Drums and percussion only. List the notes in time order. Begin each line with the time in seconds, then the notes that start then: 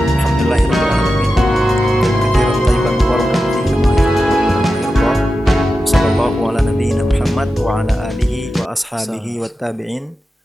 0.08 closed hi-hat
0.26 snare, closed hi-hat
0.39 closed hi-hat
0.58 kick, closed hi-hat
0.73 snare
0.92 closed hi-hat
1.05 closed hi-hat
1.24 closed hi-hat
1.37 kick, closed hi-hat
1.56 closed hi-hat
1.69 closed hi-hat
1.88 closed hi-hat
2.03 snare
2.21 closed hi-hat
2.34 kick, closed hi-hat
2.54 closed hi-hat
2.67 kick, closed hi-hat
2.87 closed hi-hat
2.99 kick, closed hi-hat
3.20 closed hi-hat
3.34 snare
3.53 closed hi-hat
3.67 closed hi-hat
3.84 kick, closed hi-hat
3.98 kick, closed hi-hat
4.17 closed hi-hat
4.31 closed hi-hat
4.49 closed hi-hat
4.64 snare
4.82 closed hi-hat
4.96 kick, closed hi-hat
5.15 closed hi-hat
5.47 kick, snare, crash
5.94 kick, snare, crash
6.59 kick, closed hi-hat
6.91 closed hi-hat
7.11 kick
7.25 snare, closed hi-hat
7.56 closed hi-hat
7.89 kick, closed hi-hat
8.09 snare
8.21 kick, closed hi-hat
8.54 snare, closed hi-hat